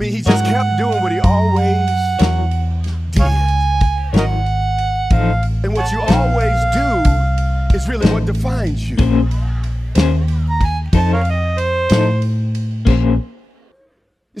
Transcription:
Already playing: A#2
0.26 G#2 F#3 E4 A#4 C#5 D#5 F#5, snare, ride
0.60 ride
0.92 F#5, ride
1.24 F#2 A#5, kick, ride
1.56 F#5, ride
1.87 ride
2.19 E2 F#3 E4 A#4 C#5, snare, ride
2.51 ride
2.84 snare, ride
3.16 C#2 C#5 F5 G#5, kick, ride
3.48 ride
3.80 kick, ride
4.13 G#1 F#3 E4 A#4 C#5, snare, ride
4.17 A#4 D#5 F#5
4.46 ride
4.78 ride
5.10 A1 F3 D#4 A4 C5 F5, kick, ride
5.43 ride
5.75 C#5 F#5 A5, ride
6.06 A#1 F3 D#4 A4 C5, ride
6.10 F5, snare
6.40 ride
6.73 snare, ride
7.05 C2, kick, ride
7.38 ride
7.70 kick, ride
8.01 A1 F3 D#4 A4 C5, snare, ride
8.35 ride
8.67 ride
8.98 A#1 A#3 C#4 G#4 C5, kick, ride
9.31 ride
9.64 ride
9.95 D#2 A#3 C#4 G#4 C5, snare, ride
10.28 ride
10.50 A#5
10.61 kick, ride
10.65 G#5
10.93 F2 F3 D#4 A4 C5 A5, kick, ride
11.13 A#4 C#5 F5
11.25 ride
11.30 D#5
11.58 C5, ride
11.89 A2 F3 D#4 A4 C5, snare, ride
12.22 ride
12.55 ride
12.85 A#1 A#3 C#4 G#4 C5, kick, crash

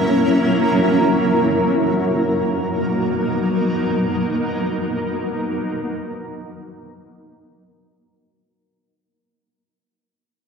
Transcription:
Already playing: F#3 A#3 C#4 E4 A#4
1.75 F#3 A#3 B3 D#4 A#4

